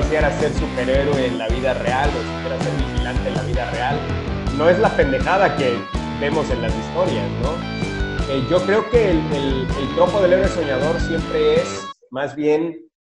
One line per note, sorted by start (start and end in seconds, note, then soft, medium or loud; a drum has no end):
0.00 0.19 D2 loud
0.00 0.19 D3 medium
0.00 0.20 A3 loud
0.00 0.13 D4 medium
0.00 0.20 D4 loud
0.00 0.13 A4 medium
0.00 0.13 D5 loud
0.00 kick loud
0.00 open hi-hat medium
0.16 0.38 A2 medium
0.16 0.38 E3 loud
0.16 0.49 E4 medium
0.16 0.49 A4 medium
0.16 0.49 C#5 medium
0.21 0.39 A1 medium
0.21 0.39 A3 loud
0.21 kick loud
0.39 0.57 A1 medium
0.39 0.54 A2 medium
0.39 0.54 E3 medium
0.39 snare loud
0.39 open hi-hat medium
0.55 0.92 C2 medium
0.55 0.92 C3 medium
0.55 0.94 G3 loud
0.55 0.86 C4 loud
0.55 0.95 C4 loud
0.55 0.86 G4 medium
0.55 0.87 C5 loud
0.55 kick loud
0.77 open hi-hat medium
0.93 1.12 A1 medium
0.93 1.11 A2 medium
0.93 1.12 E3 loud
0.93 1.13 A3 loud
0.93 1.38 E4 loud
0.93 1.38 A4 medium
0.93 1.38 C#5 loud
0.93 kick loud
1.12 1.30 C2 loud
1.12 1.30 C3 medium
1.12 1.31 G3 medium
1.12 1.32 C4 loud
1.12 snare loud
1.12 open hi-hat medium
1.31 muted distorted electric guitar stroke medium
1.31 muted picked electric bass stroke soft
1.49 1.85 G1 medium
1.49 1.86 G2 loud
1.49 1.86 D3 loud
1.49 1.87 G3 loud
1.49 1.73 D4 medium
1.49 1.74 G4 medium
1.49 1.74 D5 loud
1.49 kick loud
1.49 open hi-hat medium
1.87 2.04 G1 medium
1.87 2.02 G2 medium
1.87 2.02 D3 medium
1.87 2.06 D4 medium
1.87 2.06 G4 medium
1.87 2.06 D5 medium
1.87 snare loud
1.87 open hi-hat medium
2.04 2.57 E2 medium
2.04 2.60 E3 loud
2.04 2.61 B3 loud
2.04 2.49 E4 loud
2.04 2.61 E4 loud
2.04 2.49 B4 medium
2.04 2.50 E5 loud
2.04 kick loud
2.04 crash loud
2.60 2.78 D2 loud
2.60 2.78 D3 loud
2.60 2.79 A3 loud
2.60 2.80 D4 loud
2.60 2.80 G4 medium
2.60 2.80 D5 medium
2.60 2.80 G5 loud
2.60 snare loud
2.60 open hi-hat medium
2.79 3.14 B1 loud
2.79 3.16 B2 loud
2.79 3.16 F#3 loud
2.79 3.17 B3 loud
2.79 3.09 F#4 medium
2.79 3.09 B4 medium
2.79 3.09 F#5 loud
2.79 kick loud
2.97 kick loud
2.97 open hi-hat medium
3.15 3.33 G1 medium
3.15 3.35 G2 medium
3.15 3.35 D3 loud
3.15 3.35 G3 loud
3.15 3.46 G4 medium
3.15 3.46 D5 medium
3.15 3.46 G5 medium
3.15 kick loud
3.34 3.52 G1 medium
3.34 3.51 G2 medium
3.34 3.50 D3 medium
3.34 snare loud
3.34 open hi-hat medium
3.54 3.89 B1 medium
3.54 3.90 B2 medium
3.54 3.91 F#3 medium
3.54 3.91 B3 loud
3.54 3.84 F#4 medium
3.54 3.85 B4 medium
3.54 3.84 F#5 loud
3.54 kick loud
3.72 snare medium
3.90 4.26 E1 medium
3.90 4.28 E2 medium
3.90 4.29 B2 loud
3.90 4.29 E3 loud
3.90 4.20 E4 medium
3.90 4.20 B4 medium
3.90 4.21 E5 loud
3.90 high tom medium
4.10 mid tom loud
4.27 4.45 G1 medium
4.27 4.46 G2 loud
4.27 4.46 D3 loud
4.27 4.47 G3 loud
4.27 4.44 D4 medium
4.27 4.44 G4 medium
4.27 4.44 D5 loud
4.27 floor tom loud
4.46 4.82 A1 medium
4.46 4.83 A2 medium
4.46 4.84 E3 medium
4.46 4.84 A3 loud
4.46 4.64 E5 loud
4.46 kick loud
4.46 snare loud
4.46 open hi-hat soft
4.64 4.82 G5 medium
4.83 5.18 G1 medium
4.83 5.20 G2 medium
4.83 5.21 D3 medium
4.83 5.21 G3 medium
4.83 5.01 G5 medium
4.83 snare loud
4.83 open hi-hat soft
5.01 5.21 F#5 medium
5.01 kick medium
5.20 5.55 A1 medium
5.20 5.58 A2 medium
5.20 5.58 E3 medium
5.20 5.58 A3 medium
5.20 5.76 E5 medium
5.20 kick loud
5.20 snare medium
5.20 open hi-hat soft
5.57 5.76 G2 medium
5.57 5.76 G3 medium
5.57 5.77 D4 medium
5.57 5.77 G4 loud
5.57 snare loud
5.57 open hi-hat soft
5.76 5.96 C#5 medium
5.76 muted distorted electric guitar stroke medium
5.76 muted picked electric bass stroke soft
5.93 6.30 D#2 medium
5.93 6.31 D#3 medium
5.93 6.32 A#3 medium
5.93 6.32 D#4 loud
5.93 6.28 A4 medium
5.93 kick loud
5.93 snare loud
5.93 open hi-hat soft
6.29 6.50 A1 medium
6.29 6.49 A2 medium
6.29 6.49 E3 medium
6.29 6.51 A3 medium
6.29 6.51 A4 medium
6.29 snare loud
6.29 open hi-hat soft
6.50 6.68 A1 medium
6.50 6.66 A2 medium
6.50 6.66 E3 medium
6.50 6.70 B4 medium
6.50 kick medium
6.68 7.04 D2 medium
6.68 7.06 D3 medium
6.68 7.07 A3 medium
6.68 7.08 D4 medium
6.68 7.23 A4 medium
6.68 kick loud
6.68 snare loud
6.68 open hi-hat soft
7.05 7.42 A1 medium
7.05 7.42 A2 medium
7.05 7.43 E3 medium
7.05 7.43 A3 medium
7.05 snare loud
7.05 open hi-hat soft
7.43 7.79 A1 medium
7.43 7.81 A2 loud
7.43 7.82 E3 medium
7.43 7.82 A3 loud
7.43 7.62 E5 medium
7.43 kick loud
7.43 snare loud
7.43 open hi-hat medium
7.62 7.99 G5 medium
7.80 8.17 G1 medium
7.80 8.18 G2 medium
7.80 8.18 D3 loud
7.80 8.19 G3 medium
7.80 snare loud
7.80 open hi-hat soft
7.99 8.20 F#5 medium
7.99 kick medium
8.17 8.54 A1 medium
8.17 8.56 A2 medium
8.17 8.54 E3 medium
8.17 8.56 A3 loud
8.17 8.75 E5 medium
8.17 kick loud
8.17 snare loud
8.17 open hi-hat soft
8.55 8.74 G2 medium
8.55 8.74 G3 medium
8.55 8.75 D4 medium
8.55 8.75 G4 medium
8.55 snare loud
8.55 open hi-hat soft
8.75 8.93 C#5 medium
8.75 muted picked electric bass stroke soft
8.75 muted distorted electric guitar stroke medium
8.93 9.29 D#2 medium
8.93 9.31 D#3 medium
8.93 9.31 A#3 loud
8.93 9.32 D#4 loud
8.93 9.30 A4 medium
8.93 kick loud
8.93 snare loud
8.93 open hi-hat soft
9.13 kick medium
9.29 9.48 A1 medium
9.29 9.50 A2 medium
9.29 9.50 E3 medium
9.29 9.51 A4 medium
9.29 snare loud
9.29 open hi-hat soft
9.34 9.51 A3 medium
9.50 9.68 A1 medium
9.50 9.66 A2 medium
9.50 9.66 E3 medium
9.50 9.71 B4 medium
9.50 kick medium
9.69 9.87 G1 medium
9.69 9.87 G2 medium
9.69 9.86 D3 medium
9.69 9.88 G3 loud
9.69 10.22 C#5 medium
9.69 kick medium
9.69 snare medium
9.69 open hi-hat soft
9.87 10.05 D2 medium
9.87 10.06 D3 medium
9.87 10.07 A3 medium
9.87 10.07 D4 medium
10.06 10.24 A1 medium
10.06 10.24 A2 medium
10.06 10.25 E3 medium
10.06 10.26 A3 medium
10.06 snare loud
10.06 open hi-hat soft
10.25 10.43 C2 medium
10.25 10.44 C3 medium
10.25 10.44 G3 medium
10.25 10.44 C4 medium
10.44 10.79 A1 medium
10.44 10.81 A2 loud
10.44 10.82 E3 loud
10.44 10.82 A3 loud
10.44 10.68 E4 medium
10.44 10.68 A4 medium
10.44 10.69 C#5 medium
10.44 10.50 E5 medium
10.44 kick loud
10.44 snare loud
10.44 open hi-hat soft
10.63 11.01 G5 loud
10.80 11.16 G1 medium
10.80 11.18 G2 medium
10.80 11.17 D3 medium
10.80 11.18 G3 medium
10.80 11.06 D4 medium
10.80 11.06 G4 medium
10.80 11.06 D5 medium
10.80 snare loud
10.80 open hi-hat soft
11.00 11.20 F#5 medium
11.00 kick medium
11.18 11.54 A1 medium
11.18 11.55 A2 medium
11.18 11.54 E3 medium
11.18 11.55 A3 medium
11.18 11.44 E4 medium
11.18 11.78 E5 medium
11.18 kick loud
11.18 snare loud
11.18 open hi-hat soft
11.22 11.45 A4 medium
11.22 11.45 C#5 medium
11.55 11.74 G2 medium
11.55 11.74 G3 medium
11.55 11.74 D4 medium
11.55 11.81 E4 medium
11.55 11.75 G4 loud
11.55 11.81 A4 medium
11.55 11.81 C#5 medium
11.55 snare loud
11.55 open hi-hat medium
11.75 11.93 C#5 medium
11.75 muted distorted electric guitar stroke medium
11.75 muted picked electric bass stroke soft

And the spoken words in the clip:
quisieras ser superhéroe en la vida real o si quieras ser vigilante en la vida real. No es la pendejada que vemos en las historias, ¿no? Eh, yo creo que el, el- el tropo del héroe soñador siempre es más bien